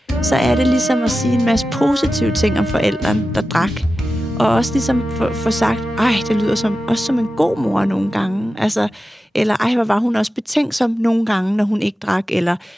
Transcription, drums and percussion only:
0.09 kick, closed hi-hat
0.42 closed hi-hat
0.74 closed hi-hat
1.07 snare, closed hi-hat
1.39 closed hi-hat
1.72 closed hi-hat
2.04 kick, closed hi-hat
2.37 closed hi-hat
2.69 kick, closed hi-hat
3.02 snare, closed hi-hat
3.34 closed hi-hat
3.66 snare
3.83 floor tom
3.99 kick, open hi-hat

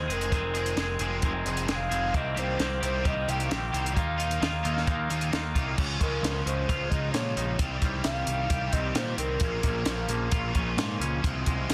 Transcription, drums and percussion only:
0.10 closed hi-hat
0.21 closed hi-hat
0.32 kick, closed hi-hat
0.55 closed hi-hat
0.66 closed hi-hat
0.77 snare, closed hi-hat
0.99 closed hi-hat
1.22 kick, closed hi-hat
1.46 closed hi-hat
1.57 closed hi-hat
1.68 snare, closed hi-hat
1.92 closed hi-hat
2.14 kick, closed hi-hat
2.37 closed hi-hat
2.60 snare, closed hi-hat
2.83 closed hi-hat
3.05 kick, closed hi-hat
3.29 closed hi-hat
3.40 closed hi-hat
3.51 snare, closed hi-hat
3.74 closed hi-hat
3.86 closed hi-hat
3.97 kick, closed hi-hat
4.20 closed hi-hat
4.31 closed hi-hat
4.42 snare, closed hi-hat
4.65 closed hi-hat
4.77 snare
4.87 kick, closed hi-hat
5.10 closed hi-hat
5.21 closed hi-hat
5.33 snare, closed hi-hat
5.55 kick, closed hi-hat
5.78 kick, crash
6.01 kick, closed hi-hat
6.24 snare, closed hi-hat
6.47 closed hi-hat
6.69 kick, closed hi-hat
6.91 kick, closed hi-hat
7.14 snare, closed hi-hat
7.37 closed hi-hat
7.59 kick, closed hi-hat
7.82 kick, closed hi-hat
8.04 snare, closed hi-hat
8.27 closed hi-hat
8.50 kick, closed hi-hat
8.73 kick, closed hi-hat
8.95 snare, closed hi-hat
9.18 closed hi-hat
9.40 kick, closed hi-hat
9.63 kick, closed hi-hat
9.86 snare, closed hi-hat
10.09 closed hi-hat
10.32 kick, closed hi-hat
10.55 kick, closed hi-hat
10.78 snare, closed hi-hat
11.01 closed hi-hat
11.24 kick, closed hi-hat
11.46 kick, closed hi-hat
11.70 snare, closed hi-hat

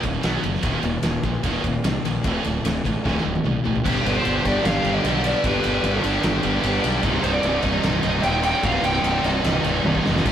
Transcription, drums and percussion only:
0.03 kick, ride
0.23 snare, ride
0.43 ride
0.54 snare
0.63 kick, ride
0.83 ride
1.03 snare, ride
1.23 kick, ride
1.43 kick, ride
1.64 kick, ride
1.84 snare, ride
2.05 ride
2.24 kick, ride
2.44 ride
2.65 snare, ride
2.85 kick, ride
3.06 kick, snare
3.17 snare
3.35 high tom
3.45 mid tom
3.65 floor tom
3.76 floor tom
3.86 kick, crash
4.06 ride
4.25 ride
4.45 kick, snare, ride
4.65 snare, ride
4.85 ride
5.04 snare, ride
5.24 ride
5.44 kick, ride
5.64 ride
5.84 ride
6.04 ride
6.23 snare, ride
6.43 ride
6.64 ride
6.84 ride
7.03 kick, ride
7.24 ride
7.43 ride
7.62 kick, snare, ride
7.83 snare, ride
8.03 ride
8.23 ride
8.43 ride
8.63 kick, ride
8.84 ride
9.04 ride
9.24 ride
9.44 snare, ride
9.64 ride
9.85 high tom
9.95 kick
10.06 snare
10.16 snare
10.26 kick, crash

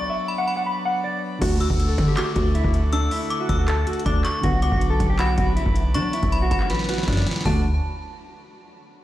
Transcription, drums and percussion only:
1.42 kick, closed hi-hat, crash
1.60 closed hi-hat
1.70 kick
1.79 closed hi-hat
1.98 kick, closed hi-hat
2.17 clap, closed hi-hat
2.36 kick, closed hi-hat
2.55 closed hi-hat
2.64 kick
2.74 closed hi-hat
2.93 closed hi-hat
3.11 open hi-hat
3.30 closed hi-hat
3.49 kick, closed hi-hat
3.68 clap, closed hi-hat
3.87 closed hi-hat
3.93 closed hi-hat
3.99 closed hi-hat
4.06 kick, closed hi-hat
4.25 clap, closed hi-hat
4.43 kick, closed hi-hat
4.62 closed hi-hat
4.72 kick
4.81 closed hi-hat
5.00 kick, closed hi-hat
5.19 clap, closed hi-hat
5.38 kick, closed hi-hat
5.57 closed hi-hat
5.66 kick
5.76 closed hi-hat
5.94 closed hi-hat
6.13 closed hi-hat, open hi-hat
6.23 kick, closed hi-hat
6.32 closed hi-hat
6.51 kick, closed hi-hat
6.60 clap
6.70 snare, closed hi-hat
6.75 snare
6.79 snare
6.84 snare
6.89 snare, closed hi-hat
6.94 snare
6.98 snare
7.03 snare
7.08 kick, snare, closed hi-hat
7.12 snare
7.17 snare
7.22 snare
7.27 snare, closed hi-hat
7.31 snare
7.36 snare
7.41 snare
7.45 kick, floor tom, open hi-hat

